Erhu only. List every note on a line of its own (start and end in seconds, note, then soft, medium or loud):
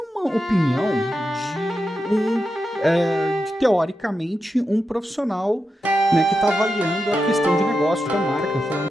0.29 0.79 F4 medium
0.78 1.14 G4 medium
1.12 1.58 D4 medium
1.57 1.72 G4 medium
1.70 1.78 A#4 medium
1.77 1.88 G4 medium
1.87 1.98 A#4 medium
1.97 2.07 G4 medium
2.05 2.18 A#4 medium
2.17 2.29 G4 medium
2.28 2.37 A#4 medium
2.36 2.47 G4 medium
2.46 2.57 A#4 medium
2.56 2.66 G4 medium
2.64 2.77 A#4 medium
2.75 2.85 G4 medium
2.84 2.98 A#4 medium
2.96 3.58 G4 medium
5.86 6.52 G5 medium
6.51 6.82 F5 medium
6.85 7.20 F5 medium
7.19 7.49 D5 medium
7.48 8.09 C5 medium
8.10 8.88 C5 medium